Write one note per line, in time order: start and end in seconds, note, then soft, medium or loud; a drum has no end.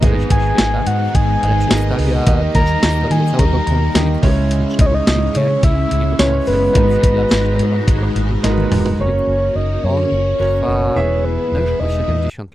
0.00 0.23 G#1 loud
0.00 0.82 G#2 medium
0.00 2.25 D#3 medium
0.00 1.13 G#3 medium
0.00 2.24 G#3 medium
0.00 2.24 B3 medium
0.00 1.04 B3 medium
0.00 4.19 D#4 medium
0.00 1.04 D#4 medium
0.00 1.15 D#4 medium
0.00 1.04 G#4 medium
0.00 1.04 D#5 medium
0.00 kick loud
0.00 closed hi-hat medium
0.06 1.15 G#4 medium
0.30 0.51 G#1 loud
0.30 0.88 G#5 loud
0.30 kick medium
0.30 closed hi-hat medium
0.58 0.79 G#1 medium
0.58 snare loud
0.58 closed hi-hat medium
0.58 tambourine medium
0.86 1.07 G#2 loud
0.86 1.16 F#5 loud
0.86 closed hi-hat medium
1.14 1.35 G#1 loud
1.14 1.98 G#3 medium
1.14 2.00 D#4 medium
1.14 1.97 G#4 medium
1.14 2.27 G#5 loud
1.14 kick medium
1.14 closed hi-hat medium
1.43 1.63 G#1 medium
1.43 closed hi-hat medium
1.70 1.91 G#1 loud
1.70 1.77 A#3 medium
1.70 2.21 D#4 medium
1.70 2.22 G#4 medium
1.70 2.22 D#5 medium
1.70 snare loud
1.70 closed hi-hat medium
1.70 tambourine medium
1.77 2.24 B3 medium
1.98 2.19 C#2 medium
1.98 2.28 D#4 soft
1.98 2.26 G#4 medium
1.98 open hi-hat medium
2.25 2.47 D#2 loud
2.25 3.36 D#3 medium
2.25 3.07 D#3 medium
2.25 4.21 G3 medium
2.25 4.21 A#3 medium
2.25 3.28 A#3 medium
2.25 3.38 A#3 medium
2.25 3.28 D#4 medium
2.25 3.29 G4 medium
2.25 3.29 D#5 medium
2.25 kick loud
2.25 closed hi-hat medium
2.30 3.39 D#4 medium
2.55 2.75 D#2 loud
2.55 3.13 A#5 loud
2.55 kick loud
2.55 closed hi-hat medium
2.83 3.03 D#2 medium
2.83 snare loud
2.83 closed hi-hat medium
2.83 tambourine medium
3.10 3.31 D#3 medium
3.10 3.38 G#5 loud
3.10 closed hi-hat medium
3.38 3.59 D#2 loud
3.38 4.22 D#3 medium
3.38 4.23 A#3 medium
3.38 4.21 D#4 medium
3.38 4.47 A#5 loud
3.38 kick medium
3.38 closed hi-hat medium
3.67 3.87 D#2 medium
3.67 closed hi-hat medium
3.94 4.15 D#2 loud
3.94 4.23 A#3 medium
3.94 4.23 D#4 medium
3.94 4.23 G4 medium
3.94 4.23 D#5 medium
3.94 snare loud
3.94 closed hi-hat loud
3.94 tambourine medium
4.21 4.63 C#2 medium
4.21 5.03 C#3 medium
4.21 5.24 G#3 medium
4.21 6.73 G#3 medium
4.21 5.64 G#3 medium
4.21 5.62 C#4 medium
4.21 6.73 C#4 medium
4.21 5.25 C#4 medium
4.21 6.73 E4 medium
4.21 5.25 E4 medium
4.21 5.25 C#5 loud
4.21 kick loud
4.21 open hi-hat medium
4.27 5.60 C#3 medium
4.51 closed hi-hat medium
4.79 4.99 C#2 loud
4.79 4.88 D#5 loud
4.79 kick medium
4.79 closed hi-hat medium
4.86 4.96 C#5 medium
4.94 5.38 D#5 loud
5.07 5.27 C#2 loud
5.07 snare loud
5.07 closed hi-hat medium
5.07 tambourine medium
5.35 5.56 C#3 loud
5.35 5.64 C#5 medium
5.35 closed hi-hat medium
5.61 5.83 C#2 loud
5.61 6.74 C#3 medium
5.61 6.74 G#3 medium
5.61 6.16 E5 loud
5.61 kick medium
5.61 closed hi-hat medium
5.67 6.75 C#4 medium
5.91 6.12 C#2 medium
5.91 closed hi-hat medium
6.19 6.39 C#2 medium
6.19 6.70 G#3 medium
6.19 6.70 C#4 medium
6.19 6.70 E4 medium
6.19 6.26 B4 medium
6.19 6.45 C#5 loud
6.19 snare medium
6.19 closed hi-hat medium
6.19 tambourine medium
6.27 6.74 C#5 medium
6.47 6.67 F#1 medium
6.47 8.40 B4 loud
6.47 open hi-hat medium
6.74 6.96 G#1 loud
6.74 7.56 G#2 medium
6.74 7.29 G#3 medium
6.74 8.97 G#3 medium
6.74 7.77 G#3 medium
6.74 8.97 D#4 medium
6.74 7.32 D#4 medium
6.74 7.77 D#4 medium
6.74 8.97 F#4 medium
6.74 7.77 F#4 medium
6.74 7.32 G#4 medium
6.74 6.82 A#4 medium
6.74 8.97 B4 medium
6.74 8.97 A#5 medium
6.74 kick loud
6.74 closed hi-hat medium
6.83 7.81 B4 medium
7.03 7.23 G#1 loud
7.03 kick loud
7.03 closed hi-hat medium
7.31 7.60 G#1 medium
7.31 7.84 G#3 medium
7.31 7.87 D#4 medium
7.31 7.89 G#4 medium
7.31 snare loud
7.31 closed hi-hat medium
7.31 tambourine medium
7.59 7.79 G#2 medium
7.59 closed hi-hat medium
7.86 8.08 G#1 loud
7.86 8.99 G#3 medium
7.86 9.00 D#4 medium
7.86 kick medium
7.86 closed hi-hat medium
7.90 9.01 G#4 loud
8.15 8.36 G#1 medium
8.15 closed hi-hat medium
8.43 8.64 G#1 loud
8.43 8.94 G#3 medium
8.43 8.94 D#4 medium
8.43 8.95 F#4 medium
8.43 8.50 A#4 medium
8.43 snare medium
8.43 closed hi-hat medium
8.51 8.98 B4 medium
8.58 high tom medium
8.71 8.92 E1 medium
8.71 mid tom medium
8.71 open hi-hat medium
8.86 floor tom medium
8.99 9.19 F#1 loud
8.99 10.93 A#3 medium
8.99 10.01 A#3 medium
8.99 10.94 C#4 medium
8.99 10.02 C#4 medium
8.99 10.93 F#4 medium
8.99 10.02 F#4 medium
8.99 9.57 C#5 loud
8.99 10.02 C#5 medium
9.27 9.47 F#1 loud
9.55 9.76 F#1 medium
9.55 9.86 D#5 medium
9.84 10.04 F#2 medium
9.84 11.26 C#5 loud
10.12 10.32 F#1 loud
10.40 10.60 F#1 medium
10.40 10.96 A#3 medium
10.40 10.96 C#4 medium
10.40 10.96 F#4 medium
10.40 10.96 C#5 medium
10.68 10.88 F#1 medium
10.95 11.36 E1 medium
10.95 11.76 E3 medium
10.95 12.30 G#3 medium
10.95 12.30 B3 medium
10.95 11.97 B3 medium
10.95 12.30 E4 medium
10.95 11.98 E4 medium
10.95 11.98 G#4 medium
10.95 11.98 E5 loud
11.25 11.81 B4 loud
11.52 11.72 E1 loud
11.80 12.00 E1 medium
11.80 12.30 D#5 loud
12.08 12.28 E2 medium